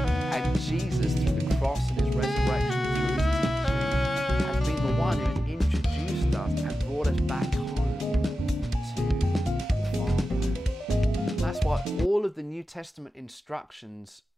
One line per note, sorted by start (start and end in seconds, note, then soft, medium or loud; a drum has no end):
0.00 0.34 C#3 medium
0.00 0.34 E3 medium
0.00 0.35 B3 medium
0.00 0.35 D#4 medium
0.05 0.19 E2 medium
0.05 0.54 B3 medium
0.05 ride medium
0.21 ride medium
0.32 muted upright bass stroke soft
0.32 hi-hat pedal medium
0.42 0.53 B1 medium
0.42 0.84 C#3 medium
0.42 0.84 E3 medium
0.42 0.84 B3 medium
0.42 0.85 D#4 medium
0.42 ride medium
0.55 snare loud
0.55 ride medium
0.68 0.89 B1 medium
0.68 ride soft
0.79 hi-hat pedal medium
0.90 1.22 B1 medium
0.90 1.00 C#3 medium
0.90 1.00 E3 medium
0.90 1.01 B3 medium
0.90 1.01 F#4 loud
0.90 snare soft
0.90 ride medium
1.01 1.55 C#3 medium
1.01 1.55 E3 medium
1.01 1.55 B3 medium
1.01 1.55 D#4 medium
1.01 ride medium
1.17 ride medium
1.26 1.39 F#2 medium
1.26 1.49 C#5 medium
1.26 kick medium
1.26 hi-hat pedal medium
1.40 ride medium
1.50 1.62 B1 loud
1.50 1.73 E5 medium
1.50 snare loud
1.50 ride medium
1.63 1.69 B3 soft
1.63 1.70 F#4 soft
1.63 kick medium
1.63 ride medium
1.74 1.97 B1 medium
1.74 1.97 G#5 medium
1.74 hi-hat pedal medium
1.88 ride medium
1.97 2.20 B1 medium
1.97 2.30 C#3 loud
1.97 2.30 A3 loud
1.97 2.31 B3 loud
1.97 2.31 G#4 loud
1.97 kick loud
1.97 ride medium
2.12 ride medium
2.22 2.71 G#4 medium
2.22 hi-hat pedal medium
2.36 2.61 B1 loud
2.36 2.77 C#3 medium
2.36 2.77 A3 medium
2.36 2.77 B3 medium
2.36 2.78 G#4 medium
2.36 ride medium
2.47 snare loud
2.47 ride medium
2.60 2.82 B2 medium
2.60 ride medium
2.70 3.17 F#4 medium
2.70 hi-hat pedal medium
2.84 3.15 B1 medium
2.84 2.93 C#3 medium
2.84 2.94 A3 medium
2.84 2.94 B3 medium
2.84 2.94 G#4 medium
2.84 ride medium
2.94 3.47 C#3 medium
2.94 3.47 A3 medium
2.94 3.48 B3 medium
2.94 3.48 D#4 medium
2.94 ride medium
3.09 ride medium
3.18 3.32 C#2 medium
3.18 3.66 E4 loud
3.18 kick medium
3.18 hi-hat pedal medium
3.32 ride medium
3.43 3.65 B1 loud
3.43 snare loud
3.43 ride medium
3.56 3.62 B3 soft
3.56 3.62 F#4 soft
3.56 ride medium
3.64 3.80 B1 loud
3.64 4.20 C#3 medium
3.64 4.20 F#3 medium
3.64 4.20 B3 medium
3.64 4.61 C#4 medium
3.64 kick loud
3.64 hi-hat pedal medium
3.69 4.21 E4 medium
3.81 ride medium
3.91 4.04 B1 loud
3.91 ride medium
4.05 ride soft
4.16 muted upright bass stroke soft
4.16 hi-hat pedal medium
4.28 4.39 B1 medium
4.28 4.69 C#3 medium
4.28 4.70 F#3 medium
4.28 4.70 B3 medium
4.28 4.70 F#4 medium
4.28 ride medium
4.40 snare loud
4.40 ride medium
4.53 4.74 B1 medium
4.53 ride medium
4.61 5.55 D4 medium
4.61 hi-hat pedal medium
4.76 4.87 B1 medium
4.76 4.86 C#3 medium
4.76 4.87 F#3 medium
4.76 4.87 B3 medium
4.76 4.87 C#4 medium
4.76 ride medium
4.87 5.10 A#1 loud
4.87 5.40 D3 medium
4.87 5.40 G#3 medium
4.87 5.40 C4 medium
4.87 5.40 G4 medium
4.87 high tom medium
5.12 5.24 D2 medium
5.12 hi-hat pedal medium
5.12 mid tom medium
5.26 kick medium
5.36 5.48 A#1 medium
5.36 mid tom medium
5.49 5.54 C4 soft
5.49 5.55 G4 soft
5.60 5.82 D2 medium
5.60 snare medium
5.60 hi-hat pedal medium
5.74 snare medium
5.84 6.18 D#2 medium
5.84 6.30 F5 medium
5.84 kick medium
5.84 crash medium
5.97 snare soft
6.08 6.40 D#3 medium
6.08 6.41 G3 medium
6.08 6.41 C4 medium
6.08 6.41 F4 medium
6.08 hi-hat pedal medium
6.08 ride medium
6.21 6.31 C2 medium
6.32 6.57 D#5 medium
6.32 snare medium
6.32 ride medium
6.46 6.67 D#2 medium
6.46 6.66 D#3 medium
6.46 6.66 G3 medium
6.46 6.67 C4 medium
6.46 6.67 D4 medium
6.57 6.80 D5 medium
6.57 snare soft
6.57 hi-hat pedal medium
6.57 ride medium
6.70 6.92 A#1 medium
6.70 6.75 C4 soft
6.70 6.76 F4 soft
6.70 snare soft
6.70 ride medium
6.81 6.87 C4 soft
6.81 6.88 D#4 soft
6.81 7.27 C5 medium
6.81 kick medium
6.81 ride medium
7.04 7.26 D#2 medium
7.04 7.47 D#3 medium
7.04 7.47 G3 medium
7.04 7.48 C4 medium
7.04 7.48 F4 loud
7.04 hi-hat pedal medium
7.04 ride soft
7.18 kick medium
7.18 ride medium
7.28 7.40 C2 medium
7.28 7.75 G5 medium
7.28 ride medium
7.42 snare medium
7.52 7.65 A#1 medium
7.52 7.95 D3 medium
7.52 7.95 A#3 medium
7.52 7.95 C4 medium
7.52 7.96 G#4 medium
7.52 kick medium
7.52 hi-hat pedal medium
7.52 ride medium
7.65 muted upright bass stroke soft
7.65 snare soft
7.76 7.88 A#1 medium
7.76 8.01 F5 medium
7.76 ride medium
8.00 8.32 D3 medium
8.00 8.33 A#3 medium
8.00 8.33 C4 medium
8.00 8.33 G#4 medium
8.00 8.25 D#5 medium
8.00 muted upright bass stroke soft
8.00 hi-hat pedal medium
8.00 ride medium
8.14 8.24 D2 medium
8.14 kick medium
8.24 8.71 D5 medium
8.24 muted upright bass stroke soft
8.24 snare loud
8.24 ride medium
8.38 8.60 F2 medium
8.38 8.59 D3 medium
8.38 8.59 A#3 medium
8.38 8.59 C4 medium
8.38 8.60 D4 medium
8.48 kick medium
8.48 hi-hat pedal medium
8.48 ride medium
8.62 8.93 A#2 medium
8.62 8.68 C4 soft
8.62 8.68 G#4 soft
8.62 snare soft
8.72 8.79 C4 soft
8.72 8.80 G#4 soft
8.72 9.19 G#5 medium
8.72 kick medium
8.72 ride medium
8.97 9.09 A#1 medium
8.97 9.39 D3 medium
8.97 9.39 A#3 medium
8.97 9.40 C4 medium
8.97 9.40 G#4 loud
8.97 hi-hat pedal medium
8.97 ride medium
9.11 kick medium
9.21 9.47 F2 medium
9.21 9.46 G5 medium
9.21 ride medium
9.35 snare loud
9.45 9.57 A#1 medium
9.45 9.57 D3 medium
9.45 9.57 A#3 medium
9.45 9.57 C4 medium
9.45 9.57 F4 medium
9.45 9.69 F5 loud
9.45 hi-hat pedal medium
9.45 ride medium
9.59 9.64 C4 soft
9.59 9.64 G#4 soft
9.59 snare soft
9.59 ride medium
9.70 10.03 G#1 medium
9.70 10.15 D#5 medium
9.70 kick loud
9.70 ride medium
9.84 snare soft
9.92 10.25 F3 medium
9.92 10.25 A#3 medium
9.92 10.25 C4 medium
9.92 10.25 G#4 medium
9.92 hi-hat pedal medium
9.92 ride medium
10.07 10.16 F1 loud
10.07 snare soft
10.18 snare medium
10.18 ride medium
10.30 10.52 G#1 medium
10.30 10.51 F3 medium
10.30 10.51 A#3 medium
10.30 10.51 C4 medium
10.30 10.51 G4 medium
10.42 snare soft
10.42 hi-hat pedal medium
10.42 ride medium
10.54 10.76 D#2 medium
10.54 10.60 C4 soft
10.54 10.60 G#4 soft
10.54 10.66 B4 medium
10.54 ride medium
10.64 10.71 C4 soft
10.64 10.72 G#4 soft
10.64 10.79 C5 medium
10.64 kick medium
10.64 ride medium
10.80 10.90 D5 medium
10.88 11.11 G#1 medium
10.88 11.31 F3 medium
10.88 11.31 A#3 medium
10.88 11.32 C4 medium
10.88 11.29 G#4 loud
10.88 11.03 D#5 medium
10.88 hi-hat pedal medium
10.88 ride medium
11.03 11.15 E5 medium
11.03 kick medium
11.03 ride medium
11.14 11.26 G#2 medium
11.14 11.29 F5 medium
11.14 ride medium
11.28 11.39 G#4 medium
11.28 snare loud
11.37 11.50 G#1 medium
11.37 11.49 F3 medium
11.37 11.49 A#3 medium
11.37 11.49 C4 medium
11.37 11.49 F4 medium
11.37 hi-hat pedal medium
11.37 ride medium
11.41 11.52 C5 loud
11.50 11.56 C4 soft
11.50 11.56 F4 soft
11.50 muted upright bass stroke soft
11.55 11.63 D#5 medium
11.62 11.74 F1 medium
11.62 11.76 D5 medium
11.62 kick medium
11.62 ride medium
11.76 11.83 F5 medium
11.76 snare soft
11.85 12.06 F3 medium
11.85 12.06 C4 medium
11.85 12.06 D#4 medium
11.85 12.06 A4 medium
11.85 hi-hat pedal medium
11.85 ride medium
11.99 12.06 A1 loud
11.99 kick medium
11.99 snare soft